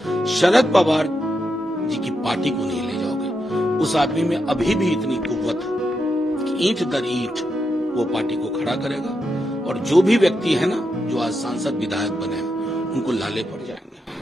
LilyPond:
<<
  \new Staff \with { instrumentName = "Duduk" } { \time 9/8 \key a \lydian \tempo 4. = 105 fis'4 e'8 dis'4 cis'8 e'8 e'8 e'8 | dis'8 cis'8 b8 cis'4 b8 cis'4 a8 | fis'4 e'8 dis'4 cis'8 e'4 e'8 | dis'4 fis'8 fis'8 dis'4 cis'8 r8 b8 |
fis'4 e'8 dis'4 cis'8 dis'4 dis'8 | cis'8 cis'8 b8 cis'4 b8 cis'4 a8 | fis'4 e'8 dis'4 cis'8 dis'4 dis'8 | e'2.~ e'8 r4 | }
  \new Staff \with { instrumentName = "Steel-string acoustic guitar" } { \time 9/8 \key a \lydian <a, e a cis' e'>8 <e a cis' e'>16 <a cis' e'>8 <a cis' e'>16 <a, e a cis' e'>8 <e a cis' e'>16 <a cis' e'>8 <a cis' e'>16 <a, e a cis' e'>8 <e a cis' e'>16 <cis' e'>8 <a cis' e'>16 | <fis a cis' fis'>8 <fis a cis' fis'>16 <a cis' fis'>8 <a cis' fis'>16 <fis a cis' fis'>8 <fis a cis' fis'>16 <a cis' fis'>8 <a cis' fis'>16 <fis a cis' fis'>8 <fis a cis' fis'>16 <a cis' fis'>8 <a cis' fis'>16 | <a, e a cis' e'>8 <e a cis' e'>16 <a cis' e'>8 <a cis' e'>16 <a, e a cis' e'>8 <e a cis' e'>16 <a cis' e'>8 <a cis' e'>16 <a, e a cis' e'>8 <e a cis' e'>16 <a cis' e'>8 <a cis' e'>16 | <b dis' fis' b'>8 <b dis' fis' b'>16 <dis' fis' b'>8 <dis' fis' b'>16 <b dis' fis' b'>8 <b dis' fis' b'>16 <dis' fis' b'>8 <dis' fis' b'>16 <b dis' fis' b'>8 <b dis' fis' b'>16 <dis' fis' b'>8 <dis' fis' b'>16 |
<b dis' fis' b'>8 <b dis' fis' b'>16 <dis' fis' b'>8 <dis' fis' b'>16 <b dis' fis' b'>8 <b dis' fis' b'>16 <dis' fis' b'>8 <dis' fis' b'>16 <b dis' fis' b'>8 <b dis' fis' b'>16 <dis' fis' b'>8 <dis' fis' b'>16 | <fis, cis e a cis' e'>8 <e a cis' e'>16 <e a cis' e'>8 <e a cis' e'>16 <fis, cis e a cis' e'>8 <e a cis' e'>16 <e a cis' e'>8 <e a cis' e'>16 <fis, cis e a cis' e'>8 <e a cis' e'>16 <e a cis' e'>8 <e a cis' e'>16 | <b, fis a b dis'>8 <fis a b dis'>16 <a b dis'>8 <a b dis'>16 <b, fis a b dis'>8 <fis a b dis'>16 <a b dis'>8 <a b dis'>16 <b, fis a b dis'>8 <fis a b dis'>16 <a b dis'>8 <a b dis'>16 | <e gis b e'>8 <e gis b e'>16 <gis b e'>8 <gis b e'>16 <e gis b e'>8 <e gis b e'>16 <gis b e'>8 <gis b e'>16 <e gis b e'>8 <e gis b e'>16 <gis b e'>8 <b e'>16 | }
>>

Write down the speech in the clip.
शरद पवार जी की पार्टी को नहीं ले जाओगे। उस आदमी में अभी भी इतनी कुव्वत है कि ईंट दर ईंट वो पार्टी को खड़ा करेगा और जो भी व्यक्ति है ना जो आज सांसद विधायक बने हैं उनको लाले पड़ जाएँगे।